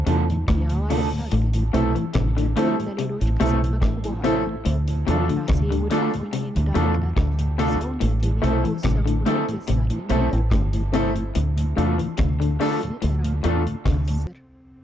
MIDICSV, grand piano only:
0, 0, Header, 1, 2, 480
1, 0, Start_track
1, 0, Key_signature, 0, "minor"
1, 0, Tempo, 835655
1, 761, Time_signature, 4, 2, 24, 8
1, 8197, End_track
2, 0, Start_track
2, 0, Title_t, "Grand piano"
2, 0, Program_c, 0, 0
2, 997, Note_on_c, 0, 57, 87
2, 997, Note_on_c, 0, 60, 76
2, 1001, Note_on_c, 0, 64, 88
2, 1003, Note_on_c, 0, 69, 104
2, 1096, Note_off_c, 0, 57, 0
2, 1096, Note_off_c, 0, 60, 0
2, 1098, Note_off_c, 0, 64, 0
2, 1099, Note_off_c, 0, 69, 0
2, 1477, Note_on_c, 0, 57, 92
2, 1478, Note_on_c, 0, 60, 89
2, 1480, Note_on_c, 0, 64, 90
2, 1483, Note_on_c, 0, 69, 99
2, 1576, Note_off_c, 0, 57, 0
2, 1576, Note_off_c, 0, 60, 0
2, 1577, Note_off_c, 0, 64, 0
2, 1579, Note_off_c, 0, 69, 0
2, 1952, Note_on_c, 0, 57, 99
2, 1955, Note_on_c, 0, 60, 79
2, 1958, Note_on_c, 0, 64, 92
2, 1959, Note_on_c, 0, 69, 97
2, 2053, Note_off_c, 0, 57, 0
2, 2055, Note_off_c, 0, 60, 0
2, 2056, Note_off_c, 0, 64, 0
2, 2057, Note_off_c, 0, 69, 0
2, 2434, Note_on_c, 0, 57, 94
2, 2436, Note_on_c, 0, 60, 82
2, 2438, Note_on_c, 0, 64, 89
2, 2442, Note_on_c, 0, 69, 107
2, 2534, Note_off_c, 0, 57, 0
2, 2536, Note_off_c, 0, 60, 0
2, 2537, Note_off_c, 0, 64, 0
2, 2539, Note_off_c, 0, 69, 0
2, 2565, Note_on_c, 0, 64, 25
2, 2565, Note_on_c, 0, 69, 28
2, 2612, Note_off_c, 0, 64, 0
2, 2612, Note_off_c, 0, 69, 0
2, 2913, Note_on_c, 0, 57, 83
2, 2916, Note_on_c, 0, 62, 82
2, 2918, Note_on_c, 0, 65, 81
2, 2921, Note_on_c, 0, 69, 91
2, 3014, Note_off_c, 0, 57, 0
2, 3015, Note_off_c, 0, 62, 0
2, 3017, Note_off_c, 0, 65, 0
2, 3018, Note_off_c, 0, 69, 0
2, 3396, Note_on_c, 0, 57, 82
2, 3398, Note_on_c, 0, 62, 84
2, 3401, Note_on_c, 0, 65, 79
2, 3403, Note_on_c, 0, 69, 103
2, 3496, Note_off_c, 0, 57, 0
2, 3497, Note_off_c, 0, 62, 0
2, 3498, Note_off_c, 0, 65, 0
2, 3499, Note_off_c, 0, 69, 0
2, 3874, Note_on_c, 0, 57, 86
2, 3877, Note_on_c, 0, 62, 84
2, 3880, Note_on_c, 0, 65, 90
2, 3881, Note_on_c, 0, 69, 104
2, 3974, Note_off_c, 0, 57, 0
2, 3976, Note_off_c, 0, 62, 0
2, 3977, Note_off_c, 0, 65, 0
2, 3978, Note_off_c, 0, 69, 0
2, 4356, Note_on_c, 0, 57, 89
2, 4358, Note_on_c, 0, 62, 91
2, 4361, Note_on_c, 0, 65, 96
2, 4361, Note_on_c, 0, 69, 106
2, 4456, Note_off_c, 0, 57, 0
2, 4457, Note_off_c, 0, 62, 0
2, 4458, Note_off_c, 0, 65, 0
2, 4458, Note_off_c, 0, 69, 0
2, 4487, Note_on_c, 0, 65, 23
2, 4488, Note_on_c, 0, 69, 27
2, 4533, Note_off_c, 0, 65, 0
2, 4534, Note_off_c, 0, 69, 0
2, 4835, Note_on_c, 0, 57, 88
2, 4838, Note_on_c, 0, 60, 81
2, 4839, Note_on_c, 0, 64, 73
2, 4842, Note_on_c, 0, 69, 102
2, 4935, Note_off_c, 0, 57, 0
2, 4936, Note_off_c, 0, 60, 0
2, 4937, Note_off_c, 0, 64, 0
2, 4939, Note_off_c, 0, 69, 0
2, 5319, Note_on_c, 0, 57, 90
2, 5322, Note_on_c, 0, 60, 85
2, 5325, Note_on_c, 0, 64, 84
2, 5327, Note_on_c, 0, 69, 102
2, 5417, Note_off_c, 0, 57, 0
2, 5419, Note_off_c, 0, 60, 0
2, 5420, Note_off_c, 0, 64, 0
2, 5421, Note_off_c, 0, 69, 0
2, 5803, Note_on_c, 0, 57, 95
2, 5805, Note_on_c, 0, 60, 87
2, 5807, Note_on_c, 0, 64, 85
2, 5810, Note_on_c, 0, 69, 107
2, 5899, Note_off_c, 0, 57, 0
2, 5900, Note_off_c, 0, 60, 0
2, 5901, Note_off_c, 0, 64, 0
2, 5902, Note_off_c, 0, 69, 0
2, 6282, Note_on_c, 0, 57, 96
2, 6285, Note_on_c, 0, 60, 91
2, 6287, Note_on_c, 0, 64, 89
2, 6288, Note_on_c, 0, 69, 114
2, 6379, Note_off_c, 0, 57, 0
2, 6380, Note_off_c, 0, 60, 0
2, 6381, Note_off_c, 0, 64, 0
2, 6382, Note_off_c, 0, 69, 0
2, 6409, Note_on_c, 0, 64, 22
2, 6409, Note_on_c, 0, 69, 27
2, 6454, Note_off_c, 0, 64, 0
2, 6454, Note_off_c, 0, 69, 0
2, 6760, Note_on_c, 0, 57, 86
2, 6761, Note_on_c, 0, 62, 72
2, 6764, Note_on_c, 0, 65, 86
2, 6766, Note_on_c, 0, 69, 92
2, 6858, Note_off_c, 0, 57, 0
2, 6858, Note_off_c, 0, 62, 0
2, 6859, Note_off_c, 0, 65, 0
2, 6861, Note_off_c, 0, 69, 0
2, 7238, Note_on_c, 0, 57, 87
2, 7239, Note_on_c, 0, 62, 77
2, 7242, Note_on_c, 0, 65, 81
2, 7245, Note_on_c, 0, 69, 111
2, 7336, Note_off_c, 0, 57, 0
2, 7337, Note_off_c, 0, 62, 0
2, 7338, Note_off_c, 0, 65, 0
2, 7340, Note_off_c, 0, 69, 0
2, 7721, Note_on_c, 0, 57, 95
2, 7723, Note_on_c, 0, 62, 75
2, 7726, Note_on_c, 0, 65, 90
2, 7727, Note_on_c, 0, 69, 93
2, 7818, Note_off_c, 0, 57, 0
2, 7819, Note_off_c, 0, 62, 0
2, 7820, Note_off_c, 0, 65, 0
2, 7821, Note_off_c, 0, 69, 0
2, 8197, End_track
0, 0, End_of_file